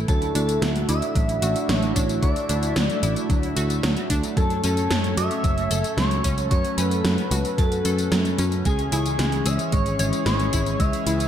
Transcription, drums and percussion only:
0.08 kick, closed hi-hat, tambourine
0.22 closed hi-hat, tambourine
0.35 closed hi-hat, tambourine
0.49 closed hi-hat, tambourine
0.62 snare, closed hi-hat, tambourine
0.76 closed hi-hat, tambourine
0.89 closed hi-hat, tambourine
1.02 closed hi-hat, tambourine
1.15 kick, closed hi-hat, tambourine
1.29 closed hi-hat, tambourine
1.42 closed hi-hat, tambourine
1.56 closed hi-hat, tambourine
1.69 snare, closed hi-hat, tambourine
1.83 closed hi-hat, tambourine
1.96 kick, closed hi-hat, tambourine
2.09 closed hi-hat, tambourine
2.23 kick, closed hi-hat, tambourine
2.36 closed hi-hat, tambourine
2.49 closed hi-hat, tambourine
2.63 closed hi-hat, tambourine
2.76 snare, closed hi-hat, tambourine
2.90 closed hi-hat, tambourine
3.03 closed hi-hat, tambourine
3.16 closed hi-hat, tambourine
3.30 kick, closed hi-hat, tambourine
3.43 closed hi-hat, tambourine
3.57 closed hi-hat, tambourine
3.70 closed hi-hat, tambourine
3.83 snare, closed hi-hat, tambourine
3.97 closed hi-hat, tambourine
4.10 kick, closed hi-hat, tambourine
4.23 closed hi-hat, tambourine
4.37 kick, closed hi-hat, tambourine
4.50 closed hi-hat, tambourine
4.64 closed hi-hat, tambourine
4.77 closed hi-hat, tambourine
4.91 snare, closed hi-hat, tambourine
5.04 closed hi-hat, tambourine
5.17 closed hi-hat, tambourine
5.31 closed hi-hat, tambourine
5.44 kick, closed hi-hat, tambourine
5.58 closed hi-hat, tambourine
5.71 closed hi-hat, tambourine
5.84 closed hi-hat, tambourine
5.98 snare, closed hi-hat, tambourine
6.11 closed hi-hat, tambourine
6.24 kick, closed hi-hat, tambourine
6.38 closed hi-hat, tambourine
6.51 kick, closed hi-hat, tambourine
6.65 closed hi-hat, tambourine
6.78 closed hi-hat, tambourine
6.91 closed hi-hat, tambourine
7.05 snare, closed hi-hat, tambourine
7.18 closed hi-hat, tambourine
7.31 closed hi-hat, tambourine
7.45 closed hi-hat, tambourine
7.58 kick, closed hi-hat, tambourine
7.72 closed hi-hat, tambourine
7.85 closed hi-hat, tambourine
7.98 closed hi-hat, tambourine
8.12 snare, closed hi-hat, tambourine
8.25 closed hi-hat, tambourine
8.38 closed hi-hat, tambourine
8.52 closed hi-hat, tambourine
8.65 kick, closed hi-hat, tambourine
8.79 closed hi-hat, tambourine
8.92 closed hi-hat, tambourine
9.06 closed hi-hat, tambourine
9.19 snare, closed hi-hat, tambourine
9.32 closed hi-hat, tambourine
9.46 closed hi-hat, tambourine
9.59 closed hi-hat, tambourine
9.72 kick, closed hi-hat, tambourine
9.86 closed hi-hat, tambourine
9.99 closed hi-hat, tambourine
10.13 closed hi-hat, tambourine
10.26 snare, closed hi-hat, tambourine
10.39 closed hi-hat, tambourine
10.53 kick, closed hi-hat, tambourine
10.66 closed hi-hat, tambourine
10.80 kick, closed hi-hat, tambourine
10.93 closed hi-hat, tambourine
11.07 closed hi-hat, tambourine
11.20 closed hi-hat, tambourine

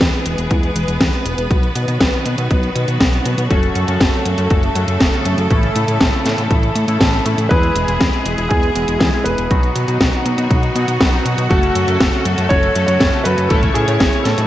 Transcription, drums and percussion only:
0.01 kick, snare, closed hi-hat
0.13 closed hi-hat
0.26 closed hi-hat
0.38 closed hi-hat
0.51 kick, closed hi-hat
0.63 closed hi-hat
0.76 closed hi-hat
0.88 closed hi-hat
1.01 kick, snare, closed hi-hat
1.13 closed hi-hat
1.26 closed hi-hat
1.38 closed hi-hat
1.51 kick, closed hi-hat
1.63 closed hi-hat
1.76 closed hi-hat
1.88 closed hi-hat
2.01 kick, snare, closed hi-hat
2.13 closed hi-hat
2.25 closed hi-hat
2.38 closed hi-hat
2.51 kick, closed hi-hat
2.63 closed hi-hat
2.76 closed hi-hat
2.88 closed hi-hat
3.01 kick, snare, closed hi-hat
3.13 closed hi-hat
3.26 closed hi-hat
3.38 closed hi-hat
3.51 kick, closed hi-hat
3.63 closed hi-hat
3.75 closed hi-hat
3.88 closed hi-hat
4.00 kick, snare, closed hi-hat
4.13 closed hi-hat
4.25 closed hi-hat
4.38 closed hi-hat
4.50 kick, closed hi-hat
4.63 closed hi-hat
4.75 closed hi-hat
4.88 closed hi-hat
5.01 kick, snare, closed hi-hat
5.13 closed hi-hat
5.25 closed hi-hat
5.38 closed hi-hat
5.50 kick, closed hi-hat
5.63 closed hi-hat
5.76 closed hi-hat
5.88 closed hi-hat
6.01 kick, snare, closed hi-hat
6.13 closed hi-hat
6.26 snare, closed hi-hat
6.38 closed hi-hat
6.51 kick, closed hi-hat
6.63 closed hi-hat
6.76 closed hi-hat
6.88 closed hi-hat
7.01 kick, snare, closed hi-hat
7.13 closed hi-hat
7.26 closed hi-hat
7.38 closed hi-hat
7.51 kick, closed hi-hat
7.63 closed hi-hat
7.76 closed hi-hat
7.88 closed hi-hat
8.01 kick, snare, closed hi-hat
8.13 closed hi-hat
8.26 closed hi-hat
8.38 closed hi-hat
8.51 kick, closed hi-hat
8.63 closed hi-hat
8.76 closed hi-hat
8.88 closed hi-hat
9.01 kick, snare, closed hi-hat
9.13 closed hi-hat
9.26 closed hi-hat
9.38 closed hi-hat
9.51 kick, closed hi-hat
9.63 closed hi-hat
9.76 closed hi-hat
9.88 closed hi-hat
10.01 kick, snare, closed hi-hat
10.13 closed hi-hat
10.26 closed hi-hat
10.38 closed hi-hat
10.51 kick, closed hi-hat
10.63 closed hi-hat
10.76 closed hi-hat
10.88 closed hi-hat
11.01 kick, snare, closed hi-hat
11.13 closed hi-hat
11.26 closed hi-hat
11.38 closed hi-hat
11.51 kick, closed hi-hat
11.63 closed hi-hat
11.75 closed hi-hat
11.88 closed hi-hat
12.01 kick, snare, closed hi-hat
12.13 closed hi-hat
12.25 closed hi-hat
12.38 closed hi-hat
12.50 kick, closed hi-hat
12.63 closed hi-hat
12.75 closed hi-hat
12.88 closed hi-hat
13.00 kick, snare, closed hi-hat
13.13 closed hi-hat
13.25 closed hi-hat
13.38 closed hi-hat
13.50 kick, closed hi-hat
13.63 kick, closed hi-hat
13.75 closed hi-hat
13.88 closed hi-hat
14.00 kick, snare, closed hi-hat
14.13 closed hi-hat
14.25 snare, closed hi-hat
14.38 closed hi-hat

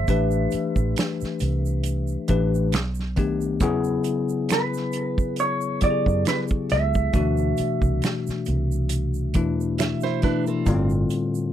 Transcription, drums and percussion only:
0.08 kick, closed hi-hat, shaker
0.31 shaker
0.51 closed hi-hat, shaker
0.76 kick, shaker
0.96 finger snap, snare, closed hi-hat, shaker
1.21 snare, shaker
1.39 closed hi-hat, shaker
1.66 shaker
1.83 closed hi-hat, shaker
2.07 shaker
2.28 kick, closed hi-hat, shaker
2.55 shaker
2.72 finger snap, snare, closed hi-hat, shaker
2.95 shaker
2.99 snare
3.16 kick, closed hi-hat
3.41 shaker
3.60 kick, closed hi-hat, shaker
3.84 shaker
4.04 closed hi-hat, shaker
4.29 shaker
4.49 finger snap, snare, closed hi-hat, shaker
4.74 snare, shaker
4.92 closed hi-hat, shaker
5.18 kick, shaker
5.36 closed hi-hat, shaker
5.61 shaker
5.81 kick, closed hi-hat, shaker
6.06 kick, shaker
6.25 finger snap, snare, closed hi-hat, shaker
6.48 kick, shaker
6.70 snare, closed hi-hat
6.94 kick, shaker
7.13 kick, closed hi-hat, shaker
7.37 shaker
7.57 closed hi-hat, shaker
7.82 kick, shaker
8.02 finger snap, snare, closed hi-hat, shaker
8.27 snare, shaker
8.45 closed hi-hat, shaker
8.72 shaker
8.89 closed hi-hat, shaker
9.14 shaker
9.34 kick, closed hi-hat, shaker
9.61 shaker
9.78 finger snap, snare, closed hi-hat, shaker
10.01 shaker
10.05 snare
10.22 kick, snare, closed hi-hat
10.47 shaker
10.66 kick, closed hi-hat, shaker
10.90 shaker
11.10 closed hi-hat, shaker
11.35 shaker

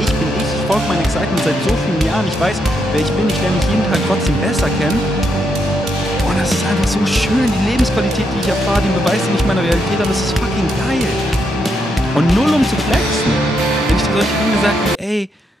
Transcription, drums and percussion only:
0.07 kick, ride
0.40 ride
0.72 ride
1.05 kick, ride
1.37 snare, ride
1.69 kick, ride
2.01 kick, ride
2.33 ride
2.66 kick, ride
2.98 ride
3.30 ride
3.62 kick, ride
3.94 snare, ride
4.26 kick, ride
4.59 kick, ride
4.90 ride
5.23 kick, ride
5.55 ride
5.87 ride
6.04 snare
6.20 kick, ride
6.51 snare, ride
6.83 kick, ride
7.15 kick, ride
7.48 ride
7.79 kick, ride
8.11 ride
8.43 ride
8.60 snare
8.75 kick, ride
9.07 snare, ride
9.39 kick, ride
9.72 kick, ride
10.04 ride
10.36 kick, ride
10.69 ride
11.01 ride
11.18 snare
11.33 kick, ride
11.65 snare, ride
11.97 kick, ride
12.29 kick, snare
12.46 snare
12.62 snare
12.78 snare
12.93 kick, crash
13.58 open hi-hat
13.89 kick
14.21 snare, open hi-hat
14.86 open hi-hat

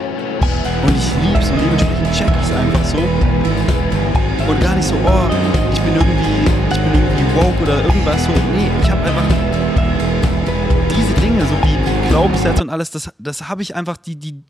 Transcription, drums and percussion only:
0.42 kick, crash
0.64 ride, tambourine
0.88 kick, snare, ride, tambourine
1.11 ride, tambourine
1.35 kick, ride
1.59 ride, tambourine
1.71 tambourine
1.82 kick, snare, ride, tambourine
1.95 tambourine
2.05 ride, tambourine
2.28 kick, ride
2.51 ride, tambourine
2.74 kick, snare, ride, tambourine
2.98 ride, tambourine
3.21 kick, ride
3.45 ride, tambourine
3.57 tambourine
3.68 kick, snare, ride, tambourine
3.81 tambourine
3.92 ride, tambourine
4.15 kick, ride
4.39 ride, tambourine
4.61 kick, snare, ride, tambourine
4.85 ride, tambourine
5.08 kick, ride
5.32 ride, tambourine
5.44 tambourine
5.54 kick, snare, ride, tambourine
5.67 tambourine
5.78 ride, tambourine
6.00 kick, ride, tambourine
6.13 tambourine
6.24 ride, tambourine
6.36 tambourine
6.46 kick, snare, ride, tambourine
6.71 ride, tambourine
6.94 kick, ride
7.07 tambourine
7.18 ride, tambourine
7.29 tambourine
7.41 kick, snare, ride, tambourine
7.55 tambourine
7.65 ride, tambourine
7.89 kick, crash
8.12 ride, tambourine
8.35 kick, snare, ride, tambourine
8.59 ride, tambourine
8.83 kick, ride
9.06 ride, tambourine
9.18 tambourine
9.30 kick, snare, ride, tambourine
9.41 tambourine
9.52 ride, tambourine
9.76 kick, ride
9.99 ride, tambourine
10.23 kick, snare, ride, tambourine
10.46 ride, tambourine
10.70 kick, ride
10.94 ride, tambourine
11.05 tambourine
11.16 kick, snare, ride, tambourine
11.40 ride, tambourine
11.64 kick, ride
11.86 ride, tambourine
12.09 kick, snare, ride, tambourine
12.34 ride, tambourine
12.57 kick, ride

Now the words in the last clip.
Und ich lieb's und dementsprechend check ich es einfach so. Und gar nicht so, oh, ich bin irgendwie, ich bin irgendwie woke oder irgendwas so. Nee, ich habe einfach diese Dinge, so wie, wie Glaubenssätze und alles, das, das habe ich einfach, die, die,